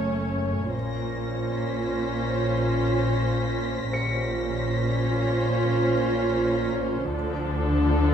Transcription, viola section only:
0.00 0.69 A3 soft
0.00 0.70 C#4 soft
0.74 3.90 C#4 soft
0.74 3.90 F4 soft
3.93 7.09 C#4 soft
3.93 7.09 F4 soft
7.13 8.14 F3 soft
7.13 8.14 D4 soft

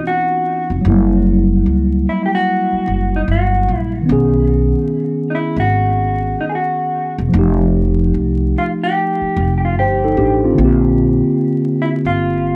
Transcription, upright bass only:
0.70 0.84 F1 medium
0.85 1.62 F#1 loud
1.66 2.04 C#2 medium
2.73 muted upright bass stroke soft
2.88 3.26 F#1 medium
3.28 3.66 G1 medium
3.68 4.07 A#1 medium
4.09 4.72 B1 medium
5.56 6.33 G#1 medium
7.18 7.33 E1 medium
7.34 8.11 F1 loud
8.14 8.53 C2 medium
9.22 muted upright bass stroke soft
9.37 9.77 F1 medium
9.77 10.15 G1 medium
10.17 10.55 A1 medium
10.58 11.21 A#1 medium
12.05 12.55 G1 medium

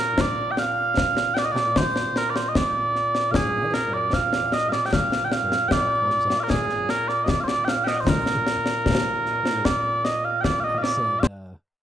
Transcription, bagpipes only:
0.00 11.27 A#2 medium
0.00 0.21 A#4 medium
0.21 0.51 D5 loud
0.51 0.59 G5 medium
0.59 1.34 F5 loud
1.34 1.45 D5 loud
1.34 1.38 G5 loud
1.45 1.51 D#5 medium
1.51 1.78 D5 loud
1.78 2.17 C5 loud
2.17 2.30 A#4 medium
2.30 2.36 D5 medium
2.36 2.49 C5 medium
2.49 2.56 D#5 medium
2.56 3.31 D5 loud
3.31 3.35 F5 medium
3.35 3.74 G#4 medium
3.74 3.94 A#4 medium
3.94 4.14 D5 medium
4.14 4.53 F5 loud
4.53 4.69 D#5 loud
4.69 4.86 D5 medium
4.69 4.73 F5 medium
4.86 4.93 G5 medium
4.93 5.25 F5 loud
5.25 5.32 G5 medium
5.32 5.68 F5 loud
5.68 6.40 D5 loud
5.68 5.72 G5 loud
6.40 6.50 A#4 medium
6.40 6.43 F5 medium
6.50 6.90 G#4 medium
6.90 7.08 A#4 medium
7.08 7.24 D5 medium
7.24 7.29 D#5 medium
7.29 7.40 D5 medium
7.40 7.48 C5 medium
7.40 7.44 F5 medium
7.48 7.65 D5 loud
7.65 7.69 G5 medium
7.69 7.84 F5 medium
7.84 8.01 D#5 medium
7.84 7.88 G5 medium
8.01 8.09 C5 soft
8.09 9.65 A#4 medium
9.65 10.04 D5 medium
10.04 10.25 D#5 medium
10.25 10.41 F5 medium
10.41 10.60 D5 medium
10.41 10.44 G5 medium
10.60 10.78 D#5 medium
10.60 10.64 F5 medium
10.78 10.82 F5 medium
10.82 11.19 D5 medium
11.19 11.27 C5 medium
11.19 11.23 F5 medium

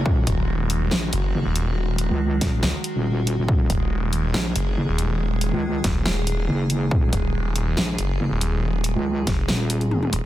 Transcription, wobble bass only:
0.06 0.25 D#1 loud
0.91 1.11 A#1 loud
1.34 1.44 F#1 loud
2.10 2.40 C#2 loud
2.41 2.61 D#1 loud
2.95 3.36 D#1 loud
3.38 3.47 D#1 loud
3.48 3.68 D#1 loud
4.34 4.54 A#1 loud
4.77 4.86 F#1 loud
5.53 5.83 C#2 loud
6.48 6.90 F#1 loud
6.91 7.11 D#1 loud
7.77 7.97 A#1 loud
8.20 8.29 F#1 loud
8.95 9.25 C#2 medium
9.48 10.11 D#1 loud

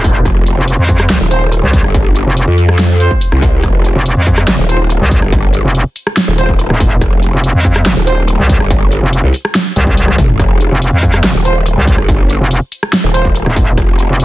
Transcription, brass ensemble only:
1.31 1.42 C4 medium
1.31 1.42 F4 medium
1.31 1.42 C5 loud
3.00 3.11 C4 medium
3.00 3.11 F4 medium
3.00 3.11 C5 loud
4.69 4.80 C4 medium
4.69 4.80 F4 medium
4.69 4.80 C5 loud
6.38 6.49 C4 medium
6.38 6.49 F4 medium
6.38 6.49 C5 loud
8.07 8.18 C4 medium
8.07 8.18 F4 medium
8.07 8.18 C5 loud
11.45 11.56 C4 medium
11.45 11.56 F4 medium
11.45 11.56 C5 loud
13.14 13.25 C4 medium
13.14 13.25 F4 medium
13.14 13.25 C5 loud

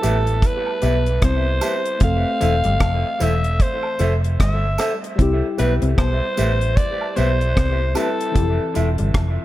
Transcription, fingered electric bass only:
0.04 0.40 A1 medium
0.83 1.19 B1 medium
1.23 1.59 C2 medium
2.02 2.23 F1 loud
2.42 2.63 E1 medium
2.66 2.80 G1 medium
2.81 3.03 F1 medium
3.21 3.57 E1 medium
4.00 4.36 F1 loud
4.41 4.76 G1 medium
5.20 5.41 C2 loud
5.60 5.81 B1 medium
5.83 5.97 C2 medium
5.98 6.20 B1 medium
6.39 6.74 A1 medium
7.18 7.54 B1 medium
7.58 7.93 C2 medium
8.36 8.58 F1 loud
8.77 8.97 E1 medium
9.00 9.14 G1 medium
9.15 9.36 F1 medium

